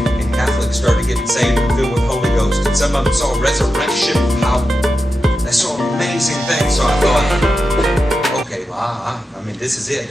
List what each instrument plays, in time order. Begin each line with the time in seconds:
Already playing: fm electric piano C3 A#3 F4 D5
0.06 808-style bass C2, clean electric guitar D5, kick, high agogo, shaker
0.21 shaker
0.33 clean electric guitar C5, shaker
0.47 clean electric guitar D5, cross-stick, high agogo, shaker
0.62 shaker
0.75 shaker
0.87 808-style bass A#1, clean electric guitar C5, kick, high agogo, shaker
1.03 shaker
1.16 high agogo, shaker
1.29 clean electric guitar A#4, shaker
1.41 808-style bass G1, fm electric piano C3 A#3 F4 D5, kick, cross-stick, shaker
1.56 clean electric guitar A#4, cross-stick, high agogo, shaker
1.70 kick, cross-stick, low woodblock, shaker
1.84 clean electric guitar G4, shaker
1.97 clean electric guitar A#4, kick, shaker
2.12 high agogo, shaker
2.23 808-style bass G1, fm electric piano G3 D4 F4 A#4, clean electric guitar D5, kick, high agogo, shaker
2.39 shaker
2.52 clean electric guitar C5, shaker
2.65 clean electric guitar D5, cross-stick, high agogo, shaker
2.80 shaker
2.93 shaker
3.05 808-style bass F1, clean electric guitar C5, kick, cross-stick, high agogo, shaker
3.21 shaker
3.33 808-style bass G1, high agogo, shaker
3.47 clean electric guitar A#4, shaker
3.60 fm electric piano D4 G4, kick, cross-stick, shaker
3.74 clean electric guitar A#4, cross-stick, high agogo, shaker
3.88 fm electric piano F4 A#4, cross-stick, low woodblock, shaker
4.02 clean electric guitar G4, fm electric piano A4 D5, shaker
4.14 808-style bass C2, fm electric piano C3 A#3 F4 D5, clean electric guitar A#4, shaker
4.30 high agogo, shaker
4.42 808-style bass C2, clean electric guitar D5, kick, high agogo, shaker
4.58 shaker
4.70 clean electric guitar C5, shaker
4.83 clean electric guitar D5, cross-stick, high agogo, shaker
4.98 shaker
5.12 shaker
5.23 808-style bass A#1, clean electric guitar C5, kick, cross-stick, high agogo, shaker
5.39 shaker
5.52 reverse cymbal
5.78 fm electric piano C3 A#3 F4 D5 A#5
5.93 fm electric piano G5
6.06 fm electric piano F5
6.34 fm electric piano D5
6.60 808-style bass G1, tenor saxophone D3, fm electric piano G3 D4 F4 A#4, pipe organ G3 F4 A#4, clean electric guitar D5, kick, crash, high agogo, shaker
6.75 tenor saxophone C3, shaker
6.88 tenor saxophone D3, clean electric guitar C5, shaker
7.01 clean electric guitar D5, cross-stick, high agogo, shaker
7.15 low woodblock, shaker
7.30 tenor saxophone F3, shaker
7.42 808-style bass F1, tenor saxophone G3, clean electric guitar C5, kick, cross-stick, high agogo, shaker
7.57 shaker
7.70 808-style bass G1, high agogo, shaker
7.83 tenor saxophone F3, clean electric guitar A#4, shaker
7.97 tenor saxophone D3, kick, cross-stick, shaker
8.11 clean electric guitar A#4, cross-stick, high agogo, shaker
8.24 tenor saxophone C3, cross-stick, clap, low woodblock, shaker
8.38 tenor saxophone D3, clean electric guitar G4, shaker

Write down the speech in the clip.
and Catholics started getting saved and filled with Holy Ghost. And some of them saw resurrection power. They saw amazing things. So I thought, okay, well, I, I mean, this is it.